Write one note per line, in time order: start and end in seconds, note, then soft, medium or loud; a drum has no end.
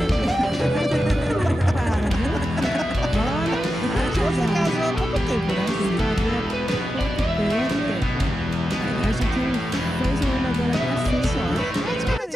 0.00 0.10 A4 loud
0.09 0.30 E1 loud
0.09 1.09 D4 medium
0.09 1.09 E4 medium
0.09 1.09 G4 medium
0.09 0.27 D5 medium
0.09 kick loud
0.09 snare medium
0.27 0.43 G5 loud
0.27 snare medium
0.40 0.53 E1 medium
0.40 0.59 D5 loud
0.52 snare medium
0.59 0.80 E1 medium
0.59 0.76 B4 medium
0.59 high tom medium
0.77 0.93 D5 loud
0.90 1.10 E1 medium
0.90 1.42 B4 loud
0.90 high tom medium
1.02 mid tom medium
1.10 1.31 B1 loud
1.10 2.10 B3 medium
1.10 2.10 D#4 medium
1.10 2.10 A4 medium
1.10 kick loud
1.27 mid tom medium
1.40 1.53 B2 medium
1.40 mid tom loud
1.60 1.81 B1 medium
1.60 mid tom loud
1.78 floor tom medium
1.92 2.05 B2 medium
1.92 floor tom loud
2.03 floor tom medium
2.10 2.58 E1 medium
2.10 2.61 E2 medium
2.10 2.61 E3 medium
2.10 6.13 B3 medium
2.10 6.13 E4 medium
2.10 6.13 G4 medium
2.10 kick loud
2.10 ride medium
2.44 ride medium
2.61 3.08 B1 medium
2.61 3.12 B2 medium
2.61 3.12 B3 medium
2.61 2.98 E5 medium
2.61 snare loud
2.61 ride medium
2.95 3.14 D5 medium
2.95 kick medium
2.95 ride medium
3.12 3.43 E1 medium
3.12 3.43 E2 medium
3.12 3.44 E3 loud
3.12 3.48 A4 medium
3.12 kick loud
3.12 ride medium
3.44 3.92 A1 medium
3.44 3.94 A2 medium
3.44 3.95 A3 medium
3.44 3.97 B4 medium
3.44 ride medium
3.64 snare loud
3.64 ride medium
3.95 4.13 B1 medium
3.95 4.13 B2 medium
3.95 4.13 B3 loud
3.95 4.12 A4 medium
3.95 kick medium
3.95 ride medium
4.12 4.61 E1 medium
4.12 4.64 E2 medium
4.12 4.64 E3 loud
4.12 4.48 G4 medium
4.12 kick loud
4.12 ride medium
4.47 4.96 G4 medium
4.47 ride medium
4.63 5.11 B1 medium
4.63 5.15 B2 medium
4.63 5.15 B3 loud
4.63 snare loud
4.63 ride medium
4.97 5.14 A4 medium
4.97 kick medium
4.97 ride medium
5.15 5.46 E1 medium
5.15 5.47 E2 medium
5.15 5.47 E3 loud
5.15 5.49 G4 medium
5.15 kick loud
5.15 ride medium
5.47 5.95 A1 medium
5.47 5.97 A2 medium
5.47 5.98 A3 loud
5.47 5.65 B4 medium
5.47 ride medium
5.67 5.98 G4 medium
5.67 snare loud
5.67 ride loud
5.98 6.16 B1 medium
5.98 6.16 B2 medium
5.98 6.17 B3 loud
5.98 6.51 A4 medium
5.98 kick medium
5.98 ride medium
6.17 6.64 E1 medium
6.17 6.67 E2 loud
6.17 6.67 E3 loud
6.17 10.19 B3 medium
6.17 10.19 E4 medium
6.17 10.19 G4 medium
6.17 kick loud
6.17 ride loud
6.50 6.67 B4 medium
6.50 ride medium
6.68 7.15 B1 medium
6.68 7.18 B2 medium
6.68 7.18 B3 loud
6.68 6.77 B4 medium
6.68 snare loud
6.68 ride medium
6.99 7.18 D5 medium
6.99 kick medium
6.99 ride medium
7.18 7.49 E1 medium
7.18 7.49 E2 medium
7.18 7.50 E3 loud
7.18 7.66 E5 medium
7.18 kick loud
7.18 ride medium
7.50 7.98 A1 medium
7.50 8.01 A2 medium
7.50 8.01 A3 medium
7.50 ride medium
7.62 snare soft
7.69 snare loud
7.69 ride medium
8.02 8.19 B1 medium
8.02 8.19 B2 medium
8.02 8.20 B3 loud
8.02 kick medium
8.02 ride medium
8.20 8.67 E1 medium
8.20 8.70 E2 medium
8.20 8.70 E3 loud
8.20 kick loud
8.20 ride medium
8.52 ride medium
8.70 9.17 B1 medium
8.70 9.20 B2 medium
8.70 9.21 B3 medium
8.70 snare loud
8.70 ride medium
9.04 kick medium
9.04 ride medium
9.21 9.68 A1 medium
9.21 9.71 A2 medium
9.21 9.72 A3 medium
9.21 kick loud
9.21 ride medium
9.54 ride medium
9.72 10.19 E1 medium
9.72 10.22 E2 medium
9.72 10.23 E3 loud
9.72 snare loud
9.72 ride loud
10.04 kick medium
10.04 ride medium
10.22 10.70 E1 medium
10.22 10.73 E2 medium
10.22 10.73 E3 medium
10.22 12.19 B3 medium
10.22 12.19 E4 medium
10.22 12.19 G4 medium
10.22 kick loud
10.22 ride loud
10.54 ride medium
10.73 11.20 B1 medium
10.73 11.23 B2 medium
10.73 11.23 B3 loud
10.73 11.08 E5 medium
10.73 snare loud
10.73 ride medium
11.05 11.23 D5 medium
11.05 kick medium
11.05 ride medium
11.24 11.54 E1 loud
11.24 11.55 E2 medium
11.24 11.55 E3 loud
11.24 11.58 A4 medium
11.24 kick loud
11.24 ride medium
11.56 12.03 A1 medium
11.56 12.06 A2 medium
11.56 12.06 A3 loud
11.56 11.66 B4 medium
11.56 ride medium
11.74 snare loud
11.74 ride medium
11.87 12.08 B4 medium
12.06 12.19 B1 medium
12.06 12.19 B2 medium
12.06 12.19 B3 loud
12.06 kick medium
12.06 ride medium
12.12 12.19 A4 medium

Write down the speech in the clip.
bem. filha, pedalar coisa não para, viu? Olha, Você gás. casou há pouco tempo, né, inclusive? Casei há pouco tempo. Quanto tempo? É, a gente fez um ano agora dia Olha 5. só, é praticamente